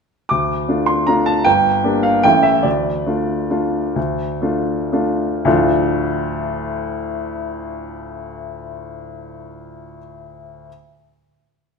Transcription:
0.29 0.68 D2 soft
0.29 0.87 D6 medium
0.68 1.04 A3 soft
0.68 1.04 D4 soft
0.68 1.04 F4 soft
0.86 1.07 C6 medium
1.07 1.42 A3 soft
1.07 1.42 D4 soft
1.07 1.43 F4 soft
1.07 1.27 A#5 medium
1.26 1.45 A5 medium
1.44 1.83 G1 medium
1.44 2.03 G5 medium
1.84 2.20 A#3 soft
1.84 2.20 D4 soft
1.84 2.20 G4 soft
2.03 2.24 F5 medium
2.23 2.64 A1 medium
2.23 2.61 A3 soft
2.23 2.61 C#4 soft
2.23 2.62 E4 soft
2.23 2.44 G5 medium
2.43 2.64 E5 medium
2.63 3.05 D2 soft
2.63 5.18 D5 medium
3.06 3.47 A3 soft
3.06 3.47 D4 soft
3.06 3.47 F4 soft
3.50 3.91 A3 soft
3.50 3.92 D4 soft
3.50 3.92 F4 soft
3.96 4.41 D2 medium
4.42 4.89 A3 soft
4.42 4.89 D4 soft
4.42 4.89 F4 soft
4.92 5.41 A3 soft
4.92 5.41 D4 soft
4.92 5.41 F4 soft
5.45 9.98 D2 medium
5.45 9.98 A2 medium
5.45 9.98 F3 medium
5.45 9.99 A3 medium
5.45 9.99 D4 medium
5.45 9.99 F4 medium

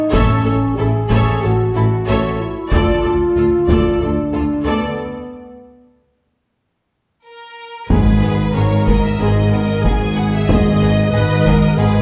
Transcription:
0.00 0.12 D#4 medium
0.13 0.21 A1 medium
0.13 0.26 A1 medium
0.13 0.21 A2 medium
0.13 0.77 C#4 medium
0.13 0.44 A4 medium
0.13 0.43 C#5 medium
0.13 0.44 E5 medium
0.13 taiko medium
0.45 0.58 A1 soft
0.45 0.54 A1 soft
0.45 0.54 A2 medium
0.45 0.54 A4 soft
0.45 0.55 C#5 soft
0.77 0.86 A1 soft
0.77 0.91 A1 soft
0.77 0.87 A2 medium
0.77 0.87 E4 soft
0.77 1.42 G#4 medium
0.77 0.86 A4 medium
0.77 0.87 A4 soft
1.10 1.24 A1 medium
1.10 1.19 A1 medium
1.10 1.19 A2 medium
1.10 1.41 A4 medium
1.10 1.41 C#5 medium
1.10 1.41 E5 medium
1.10 taiko medium
1.43 1.56 A1 soft
1.43 1.51 A1 soft
1.43 1.51 A2 soft
1.43 2.40 F#4 medium
1.43 1.51 A4 soft
1.43 1.52 A4 soft
1.43 1.51 C#5 soft
1.75 1.83 A1 soft
1.75 1.88 A1 medium
1.75 1.83 A2 soft
1.75 1.84 E4 soft
1.75 1.83 A4 medium
1.75 1.84 A4 soft
2.07 2.20 A1 medium
2.07 2.16 A1 medium
2.07 2.15 A2 medium
2.07 2.38 A4 medium
2.07 2.38 C#5 medium
2.07 2.38 E5 medium
2.40 2.72 E4 medium
2.71 2.80 D2 medium
2.71 2.85 D2 medium
2.71 2.81 D2 medium
2.71 4.02 F4 medium
2.71 3.03 A4 medium
2.71 3.02 D5 medium
2.71 3.03 D5 medium
2.71 taiko medium
3.04 3.13 D2 soft
3.04 3.18 D2 soft
3.04 3.13 D2 soft
3.04 3.12 A4 soft
3.04 3.13 A4 soft
3.36 3.45 D2 soft
3.36 3.50 D2 soft
3.36 3.44 F4 soft
3.36 3.45 F4 soft
3.36 3.45 A4 soft
3.69 3.77 D2 medium
3.69 3.82 D2 medium
3.69 4.00 A4 soft
3.69 3.99 D5 medium
3.69 taiko medium
4.00 4.10 D2 soft
4.00 4.15 D2 soft
4.00 4.66 D4 medium
4.00 4.08 A4 soft
4.00 4.09 A4 soft
4.00 4.10 A4 soft
4.34 4.42 D2 soft
4.34 4.43 D2 soft
4.34 4.48 D2 soft
4.34 4.42 F4 soft
4.34 4.42 A4 soft
4.66 4.74 D2 soft
4.66 4.74 D2 medium
4.66 4.80 D2 medium
4.66 5.30 B3 medium
4.66 4.96 A4 medium
4.66 4.96 D5 medium
4.66 4.97 D5 soft
7.26 7.86 A#4 medium
7.90 8.47 G#1 medium
7.90 8.47 G#1 soft
7.90 8.13 G#2 soft
7.90 8.47 G#2 soft
7.90 8.13 G#3 soft
7.90 7.99 B3 soft
7.90 8.13 B3 soft
7.90 8.13 D#4 soft
7.90 8.51 G#4 medium
7.90 7.99 G#4 soft
7.90 8.55 B4 medium
7.90 taiko medium
8.22 8.30 B3 soft
8.22 8.30 G#4 soft
8.54 9.12 G#1 soft
8.54 9.12 G#2 soft
8.54 8.63 B3 soft
8.54 8.63 G#4 soft
8.54 9.20 A#4 medium
8.54 8.88 C#5 medium
8.87 8.95 B3 soft
8.87 8.95 G#4 soft
8.87 9.04 D#5 medium
8.87 taiko medium
9.05 9.21 E5 medium
9.19 9.77 G#1 soft
9.19 9.77 G#2 soft
9.19 9.43 G#2 soft
9.19 9.43 G#3 soft
9.19 9.27 B3 soft
9.19 9.42 B3 soft
9.19 9.42 D#4 medium
9.19 9.27 G#4 soft
9.19 9.52 G#4 soft
9.19 9.85 D#5 medium
9.52 9.60 B3 soft
9.52 9.60 G#4 soft
9.52 9.84 A#4 medium
9.84 10.41 G#1 soft
9.84 10.42 G#1 medium
9.84 10.41 G#2 soft
9.84 9.92 B3 soft
9.84 9.92 G#4 soft
9.84 11.13 G#4 medium
9.84 10.17 G#5 medium
9.84 taiko medium
10.15 10.23 B3 soft
10.15 10.23 G#4 soft
10.15 10.33 F#5 medium
10.35 10.50 E5 medium
10.48 11.06 G#1 medium
10.48 10.71 G#2 medium
10.48 11.06 G#2 medium
10.48 10.71 G#3 medium
10.48 10.57 B3 soft
10.48 10.72 B3 soft
10.48 10.72 D#4 soft
10.48 10.56 G#4 soft
10.48 11.79 D#5 medium
10.48 taiko medium
10.81 10.89 B3 soft
10.81 10.89 G#4 soft
11.12 11.71 G#1 medium
11.12 11.71 G#2 medium
11.12 11.21 B3 soft
11.12 11.20 G#4 soft
11.12 11.45 B4 medium
11.45 11.53 B3 soft
11.45 11.54 G#4 soft
11.45 11.78 A#4 medium
11.45 taiko medium
11.76 12.01 G#1 medium
11.76 12.00 G#2 medium
11.76 12.01 G#2 medium
11.76 12.00 G#3 medium
11.76 11.86 B3 soft
11.76 12.01 B3 medium
11.76 12.01 D#4 medium
11.76 11.86 G#4 medium
11.76 12.01 G#4 medium
11.76 12.01 B4 medium

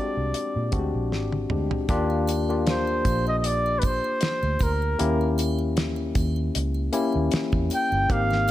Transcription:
0.00 0.72 G#3 medium
0.00 0.72 C4 medium
0.00 0.73 D4 medium
0.00 0.73 F#4 medium
0.00 0.02 G4 medium
0.00 0.65 G4 medium
0.00 1.51 D5 medium
0.17 0.32 C2 medium
0.34 closed hi-hat medium
0.56 0.71 A#2 medium
0.72 0.91 D2 medium
0.72 1.38 G#3 medium
0.72 1.39 C4 medium
0.72 1.39 D4 medium
0.72 0.80 F#4 medium
0.72 kick medium
0.72 closed hi-hat medium
0.79 1.42 G4 medium
0.94 1.12 A#1 medium
1.12 1.45 G#1 medium
1.12 snare medium
1.32 high tom medium
1.50 1.68 D2 medium
1.50 1.84 G#3 medium
1.50 1.84 C4 medium
1.50 1.84 D4 medium
1.50 1.84 G4 medium
1.50 mid tom medium
1.71 floor tom medium
1.89 3.02 D#2 loud
1.89 2.39 A#3 loud
1.89 2.39 D4 loud
1.89 2.39 F4 loud
1.89 2.39 G4 loud
1.89 kick loud
1.89 closed hi-hat loud
1.89 muted triangle soft
2.10 muted triangle soft
2.27 closed hi-hat medium
2.27 triangle medium
2.49 3.78 A#3 medium
2.49 3.78 D4 medium
2.49 3.79 F4 medium
2.49 3.79 G4 medium
2.49 muted triangle medium
2.67 3.24 C5 medium
2.67 snare loud
2.67 closed hi-hat medium
2.67 muted triangle soft
2.87 muted triangle medium
3.05 4.00 A#1 loud
3.05 kick medium
3.05 closed hi-hat medium
3.05 triangle medium
3.27 3.39 D#5 loud
3.27 muted triangle medium
3.39 3.48 D#5 medium
3.44 3.81 D5 loud
3.44 closed hi-hat loud
3.44 muted triangle soft
3.66 muted triangle soft
3.79 3.87 B4 medium
3.79 closed hi-hat medium
3.83 4.65 C5 loud
3.83 kick loud
3.83 triangle medium
4.04 muted triangle soft
4.21 snare loud
4.21 closed hi-hat medium
4.21 muted triangle soft
4.43 4.58 D2 medium
4.43 muted triangle soft
4.59 4.94 D2 medium
4.59 5.40 A#4 medium
4.59 kick medium
4.59 closed hi-hat medium
4.59 triangle medium
4.82 muted triangle soft
4.99 6.13 D#2 loud
4.99 6.31 A#3 loud
4.99 6.31 C#4 medium
4.99 6.31 E4 medium
4.99 6.31 G4 loud
4.99 closed hi-hat loud
4.99 muted triangle soft
5.21 muted triangle medium
5.38 closed hi-hat medium
5.38 triangle medium
5.59 muted triangle medium
5.76 snare loud
5.76 closed hi-hat medium
5.76 muted triangle soft
5.96 muted triangle medium
6.15 6.49 D#2 medium
6.15 kick medium
6.15 closed hi-hat medium
6.15 triangle medium
6.36 muted triangle soft
6.55 6.88 C#2 medium
6.55 closed hi-hat loud
6.55 muted triangle soft
6.74 muted triangle soft
6.92 7.92 A#3 medium
6.92 7.92 C#4 medium
6.92 7.93 E4 medium
6.92 7.93 G4 loud
6.92 closed hi-hat medium
6.92 triangle medium
7.12 7.30 D#2 medium
7.12 muted triangle soft
7.31 muted fingered electric bass stroke soft
7.31 snare loud
7.31 closed hi-hat medium
7.31 muted triangle soft
7.52 7.68 E2 loud
7.52 kick loud
7.52 muted triangle soft
7.70 closed hi-hat medium
7.70 triangle medium
7.74 8.14 G5 loud
7.92 8.07 G1 loud
7.92 muted triangle soft
8.10 8.51 G#1 loud
8.10 8.51 A#3 medium
8.10 8.51 C4 medium
8.10 8.51 D#4 medium
8.10 8.51 G4 loud
8.10 8.51 F5 loud
8.10 kick loud
8.10 closed hi-hat loud
8.10 muted triangle soft
8.31 snare soft
8.31 muted triangle medium
8.48 triangle medium

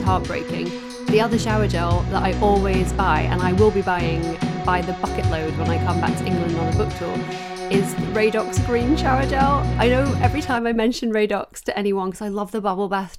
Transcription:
0.00 1.92 B3 medium
0.00 1.92 B4 medium
0.06 0.22 C#2 loud
0.06 kick loud
0.06 tambourine medium
0.24 ride medium
0.24 tambourine medium
0.48 snare soft
0.48 tambourine soft
0.66 open hi-hat medium
0.90 tambourine medium
1.06 snare loud
1.06 ride medium
1.06 tambourine medium
1.31 1.47 E1 loud
1.31 snare medium
1.31 tambourine soft
1.49 1.70 B1 medium
1.49 ride medium
1.72 2.08 B1 medium
1.72 tambourine medium
1.91 10.58 F#3 medium
1.91 10.58 F#4 medium
1.91 kick loud
1.91 ride medium
1.91 tambourine medium
2.14 2.30 B1 medium
2.14 tambourine soft
2.32 3.35 B1 loud
2.32 ride medium
2.56 ride soft
2.56 tambourine medium
2.73 snare loud
2.73 ride medium
2.73 tambourine medium
2.99 snare soft
2.99 tambourine soft
3.16 ride medium
3.39 3.55 F#1 loud
3.39 snare medium
3.39 tambourine medium
3.58 kick loud
3.58 ride medium
3.58 tambourine medium
3.82 tambourine soft
3.98 4.20 C#2 medium
3.98 snare medium
3.98 ride medium
4.23 tambourine medium
4.41 snare loud
4.41 ride medium
4.41 tambourine medium
4.64 4.80 C#2 medium
4.64 tambourine soft
4.83 ride medium
5.05 5.22 C#2 medium
5.05 ride soft
5.05 tambourine medium
5.23 kick loud
5.23 ride loud
5.23 tambourine medium
5.47 5.63 F#1 loud
5.47 tambourine soft
5.65 6.68 F#1 medium
5.65 snare medium
5.65 ride medium
5.90 tambourine medium
6.07 snare loud
6.07 ride medium
6.07 tambourine medium
6.31 snare medium
6.31 tambourine soft
6.49 ride medium
6.72 6.88 C#2 loud
6.72 kick medium
6.72 tambourine medium
6.90 ride medium
6.90 tambourine medium
7.14 snare soft
7.14 tambourine soft
7.31 open hi-hat medium
7.56 tambourine medium
7.73 snare loud
7.73 ride medium
7.73 tambourine medium
7.97 8.13 E1 medium
7.97 snare medium
7.97 tambourine soft
8.15 ride medium
8.39 tambourine medium
8.56 kick loud
8.56 ride medium
8.56 tambourine medium
8.80 8.96 B1 loud
8.80 tambourine soft
8.98 10.01 B1 medium
8.98 ride medium
9.22 ride soft
9.22 tambourine medium
9.40 snare loud
9.40 ride medium
9.40 tambourine medium
9.64 snare soft
9.64 tambourine soft
9.82 ride medium
10.05 10.21 F#1 loud
10.05 snare medium
10.05 tambourine medium
10.24 kick loud
10.24 ride medium
10.24 tambourine medium
10.48 tambourine soft

